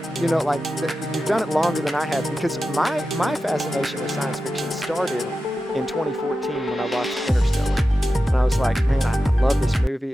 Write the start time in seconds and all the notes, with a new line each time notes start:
Already playing: C3 D#3 G3 D#4, riser
0.04 C2 G5, shaker
0.16 C2 G4, open hi-hat
0.28 C2 A#4, shaker
0.40 G4, kick, shaker
0.53 C2 A#4, mid tom, shaker
0.65 C2 G5, open hi-hat
0.77 C2 G4, shaker
0.89 A#4, kick, clap, shaker
1.02 C2 G5, shaker
1.14 C2 G4, mid tom, open hi-hat
1.26 C2 A#4, shaker
1.39 G4, kick, shaker
1.51 C2 A#4, shaker
1.63 C2 G5, open hi-hat
1.76 C2 G4, mid tom, shaker
1.88 A#4, kick, clap, shaker
2.00 C2 G5, shaker
2.12 C2 G4, open hi-hat
2.25 C2 A#4, shaker
2.37 G4, kick, mid tom, shaker
2.49 C2 A#4, shaker
2.62 C2 G5, open hi-hat
2.74 C2 G4, shaker
2.86 A#4, kick, clap, shaker
2.99 C2 G5, mid tom, shaker
3.11 C2 G4, open hi-hat
3.23 C2 A#4, shaker
3.35 D3 F3 A3 F4 G4, kick, shaker
3.48 D2 A4, shaker
3.60 D2 G5, mid tom, open hi-hat
3.72 D2 G4, shaker
3.85 G4, kick, clap, shaker
3.97 D2 A4, shaker
4.09 D2 G5, open hi-hat
4.22 D2 G4, mid tom, shaker
4.34 G4, kick, shaker
4.46 D2 A4, shaker
4.58 D2 G5, open hi-hat
4.71 D2 G4, shaker
4.83 G4, kick, clap, mid tom, shaker
4.95 D2 A4, shaker
5.07 D2 G5, open hi-hat
5.20 D2 G4, shaker
5.32 G4
5.44 A4
5.57 G4
5.69 A4
5.81 G4
5.94 A4
6.06 G4
6.18 A4
6.30 G4, reverse cymbal
6.43 A4
6.55 G4
6.68 A4
6.80 G4
6.92 A4, snare
7.04 G4, snare
7.17 A4, snare
7.29 D3 G3 A#3 G4 G5, kick, crash, shaker
7.41 G1 A#4 A#5, mid tom
7.53 G1 G5 G6, open hi-hat, shaker
7.66 G1 G4 G5, shaker
7.78 A#4 A#5, kick, clap, mid tom, shaker
7.90 G1 G5 G6
8.03 G1 G4 G5, open hi-hat, shaker
8.15 G1 A#4 A#5, mid tom, shaker
8.27 G5 G6, kick, shaker
8.40 G1 G4 G5
8.52 G1 A#4 A#5, mid tom, open hi-hat, shaker
8.64 G1 G5 G6, shaker
8.76 G4, kick, clap, shaker
8.89 G1 A#4 A#5, mid tom
9.01 G1 G5 G6, open hi-hat, shaker
9.13 G1 G4 G5, shaker
9.26 A#4 A#5, kick, mid tom, shaker
9.38 G1 G5 G6
9.50 G1 G4 G5, open hi-hat, shaker
9.63 G1 A#4 A#5, mid tom, shaker
9.75 G5 G6, kick, clap, shaker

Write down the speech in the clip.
you know, like the, you've done it longer than I have because my, my fascination with science fiction started in 2014 when I watched Interstellar. And I was like, man, I, I love this movie.